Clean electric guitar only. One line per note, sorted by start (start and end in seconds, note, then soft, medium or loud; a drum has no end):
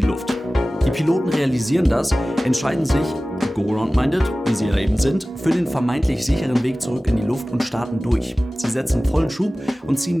0.02 muted clean electric guitar stroke soft
0.17 0.27 B3 soft
0.17 0.28 F#4 medium
0.17 0.28 A#4 medium
0.17 0.27 F5 medium
0.43 0.54 B3 medium
0.43 0.55 F#4 medium
0.43 0.55 A#4 medium
0.43 0.55 D#5 medium
0.55 0.68 A#3 medium
0.55 0.68 F4 medium
0.55 0.68 G#4 medium
0.69 muted clean electric guitar stroke medium
0.81 0.97 A#3 medium
0.81 0.97 F4 medium
0.81 0.98 G#4 loud
0.81 0.98 C#5 loud
1.07 1.20 A#3 medium
1.07 1.20 F4 medium
1.07 1.20 G#4 medium
1.07 1.21 D#5 medium
1.21 1.32 A#3 soft
1.21 1.32 F4 medium
1.21 1.32 G#4 medium
1.21 1.32 C#5 medium
1.33 muted clean electric guitar stroke soft
1.48 1.58 A#3 medium
1.48 1.58 F4 medium
1.48 1.58 G#4 medium
1.48 1.58 C#5 medium
1.59 1.75 A#3 medium
1.59 1.73 F4 medium
1.59 1.73 G#4 medium
1.59 1.73 C#5 medium
1.74 muted clean electric guitar stroke medium
1.85 muted clean electric guitar stroke medium
2.00 muted clean electric guitar stroke medium
2.11 2.26 A#3 medium
2.11 2.26 F4 medium
2.11 2.25 G#4 loud
2.11 2.25 C#5 medium
2.26 2.36 A#3 medium
2.26 2.36 F4 medium
2.26 2.36 G#4 medium
2.26 2.36 D#5 medium
2.52 2.62 A#3 medium
2.52 2.62 F4 medium
2.52 2.63 G#4 medium
2.52 2.64 C#5 loud
2.63 2.76 A#3 medium
2.63 2.77 F4 medium
2.63 2.77 G#4 medium
2.63 2.77 D#5 medium
2.78 muted clean electric guitar stroke medium
2.89 3.06 A#3 medium
2.89 3.06 D#4 medium
2.89 3.06 G#4 loud
2.89 3.06 C#5 loud
3.15 3.29 A#3 medium
3.15 3.29 D#4 medium
3.15 3.29 G#4 medium
3.15 3.29 D#5 medium
3.30 3.41 A#3 soft
3.30 3.41 D#4 medium
3.30 3.41 G#4 medium
3.30 3.41 C#5 medium
3.42 muted clean electric guitar stroke soft
3.56 3.66 A#3 medium
3.56 3.67 D#4 medium
3.56 3.67 G#4 medium
3.56 3.67 C#5 medium
3.67 3.84 A#3 medium
3.67 3.82 D#4 medium
3.67 3.82 G#4 medium
3.67 3.81 C#5 medium
3.82 muted clean electric guitar stroke medium
3.94 muted clean electric guitar stroke soft
4.09 muted clean electric guitar stroke soft
4.20 4.34 A#3 loud
4.20 4.34 D#4 loud
4.20 4.34 G#4 loud
4.20 4.34 C#5 loud
4.34 4.45 A#3 soft
4.34 4.45 D#4 soft
4.34 4.45 G#4 soft
4.34 4.45 D#5 medium
4.46 muted clean electric guitar stroke soft
4.60 4.71 A#3 medium
4.60 4.71 D#4 medium
4.60 4.71 G#4 medium
4.60 4.73 C#5 loud
4.72 4.85 A#3 medium
4.72 4.85 D#4 medium
4.72 4.86 G#4 medium
4.72 4.86 D#5 medium
4.86 muted clean electric guitar stroke medium
4.98 5.14 B3 medium
4.98 5.15 F#4 medium
4.98 5.15 A#4 loud
4.98 5.15 D#5 medium
5.24 5.37 B3 medium
5.24 5.38 F#4 medium
5.24 5.38 A#4 medium
5.24 5.38 F5 medium
5.39 5.49 B3 soft
5.39 5.50 F#4 medium
5.39 5.49 A#4 medium
5.39 5.49 D#5 medium
5.50 muted clean electric guitar stroke soft
5.65 5.75 B3 soft
5.65 5.76 F#4 soft
5.65 5.76 A#4 medium
5.65 5.75 D#5 medium
5.77 5.93 B3 medium
5.77 5.91 F#4 medium
5.77 5.90 A#4 medium
5.77 5.90 D#5 medium
5.91 muted clean electric guitar stroke soft
6.02 muted clean electric guitar stroke soft
6.17 muted clean electric guitar stroke soft
6.28 6.43 B3 medium
6.28 6.43 F#4 medium
6.28 6.42 A#4 medium
6.28 6.43 D#5 medium
6.43 6.53 B3 soft
6.43 6.54 F#4 soft
6.43 6.54 A#4 soft
6.43 6.54 F5 medium
6.69 6.79 B3 medium
6.69 6.80 F#4 medium
6.69 6.80 A#4 medium
6.69 6.81 D#5 medium
6.80 6.94 B3 medium
6.80 6.94 F#4 medium
6.80 6.94 A#4 medium
6.80 6.94 F5 medium
6.95 muted clean electric guitar stroke soft
7.07 7.23 B3 medium
7.07 7.23 F#4 medium
7.07 7.23 A#4 medium
7.07 7.24 D#5 medium
7.33 7.46 B3 medium
7.33 7.46 F#4 medium
7.33 7.46 A#4 medium
7.33 7.47 F5 medium
7.47 7.57 B3 soft
7.47 7.58 F#4 medium
7.47 7.58 A#4 medium
7.47 7.58 D#5 medium
7.59 muted clean electric guitar stroke soft
7.73 7.83 B3 medium
7.73 7.84 F#4 medium
7.73 7.84 A#4 medium
7.73 7.84 D#5 medium
7.85 8.01 B3 medium
7.85 7.99 F#4 medium
7.85 7.99 A#4 medium
7.85 7.98 D#5 medium
7.99 muted clean electric guitar stroke soft
8.11 muted clean electric guitar stroke soft
8.26 muted clean electric guitar stroke soft
8.37 8.52 B3 medium
8.37 8.51 F#4 loud
8.37 8.51 A#4 medium
8.37 8.51 D#5 loud
8.52 8.63 B3 soft
8.52 8.63 F#4 soft
8.52 8.62 A#4 medium
8.52 8.62 F5 soft
8.78 muted clean electric guitar stroke soft
8.89 9.06 C#4 medium
8.89 9.04 F4 medium
8.89 9.03 G#4 medium
8.89 9.04 D#5 medium
9.04 muted clean electric guitar stroke soft
9.16 9.32 C#4 medium
9.16 9.32 F4 medium
9.16 9.32 G#4 medium
9.16 9.33 C#5 medium
9.42 9.55 C#4 medium
9.42 9.55 F4 medium
9.42 9.55 G#4 medium
9.42 9.55 D#5 medium
9.56 9.67 C#4 soft
9.56 9.67 F4 medium
9.56 9.67 G#4 medium
9.56 9.67 C#5 medium
9.68 muted clean electric guitar stroke soft
9.82 9.93 C#4 soft
9.82 9.93 F4 medium
9.82 9.93 G#4 medium
9.82 9.93 C#5 medium
9.94 10.10 C#4 medium
9.94 10.08 F4 medium
9.94 10.08 G#4 medium
9.94 10.07 C#5 medium
10.08 muted clean electric guitar stroke soft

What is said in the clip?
Luft. Die Piloten realisieren das, entscheiden sich, go-round-minded, wie sie ja eben sind, für den vermeintlich sicheren Weg zurück in die Luft und starten durch. Sie setzen vollen Schub und ziehen